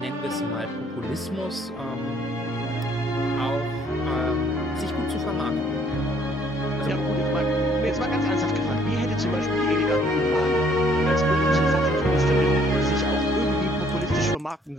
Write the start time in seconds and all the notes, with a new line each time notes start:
Already playing: G2 D3 G3 D4 G4
0.07 C4
0.29 G2 F3 C4 D4 G4 C5 D5 G5
0.55 G4
0.65 E3 C4 C5 D5 G5
0.78 C5
1.02 F2 F3 A3 C4 D#4 C5 D#5 A5
1.27 C4
1.39 A3 C4 C5 D#5 A5
1.52 D#4 C5
1.75 A#1 A#2 C#3 A#3 C#4 F5 G#5
2.12 A#3
2.46 C#4 F4 G#4
2.63 C4 D#4
2.81 C#4 F4 G#4
3.16 C#4 F4 G#4
3.50 G#3
3.84 D#2 D#3 D#4 F#4 D#5 F#5
4.55 F#3 C#4 D#4 F4
4.89 F#3
5.23 C#3 A#3 D#4 F#4
5.58 G#3 C4
5.92 C#2 C#3 G#3 C#4 G#5
6.62 C#3 D#4 G#4
6.96 C4 D#4 G#4 C5
7.29 C#3 D#4 G#4
7.65 C#4
7.95 G#1 G#2 C#4 F4
7.99 A#3 C#4 D#5
8.33 A#3
8.67 A#3 D#4 G#4
9.01 G#4
9.35 A#3 D#4 G#4
9.69 A#3
9.84 G#4 C5
10.01 D#2 D#3 C#4 F#4 A#4 F#5
10.37 C#4
10.71 C#4 D#4 F#4
11.03 F#4 A#4 C#5
11.38 C#4 D#4 F#4
11.73 C#4
11.87 G#4 C5
12.03 C#2 C#3 F#4 A#4 D#5 G#5
12.39 C#4
12.69 D#4 G#4
12.73 C#4 D#4 G#4
13.08 G#4
13.41 C#4 D#4 G#4
13.75 C#4
14.07 G#1 G#2 A#3 C#4 F4 D#5 G#5